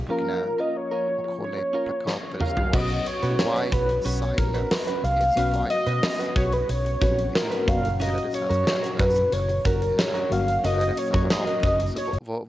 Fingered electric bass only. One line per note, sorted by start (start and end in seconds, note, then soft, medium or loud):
2.74 2.98 B1 medium
3.23 3.35 B2 medium
3.72 3.97 B1 medium
4.05 4.30 B1 medium
4.38 4.63 A#1 medium
5.04 5.29 C2 medium
5.37 5.62 B1 medium
5.86 5.99 B2 medium
6.36 6.61 B1 medium
6.69 6.94 B1 medium
7.02 7.27 A#1 medium
7.68 8.17 F#1 medium
8.50 8.63 F#2 medium
9.00 9.24 F#2 medium
9.33 9.58 F#1 medium
9.65 9.90 F#1 medium
10.31 10.56 G1 medium
10.64 10.89 F#1 medium
11.14 11.26 F#2 loud
11.63 11.88 F#1 medium
12.13 12.19 F#1 medium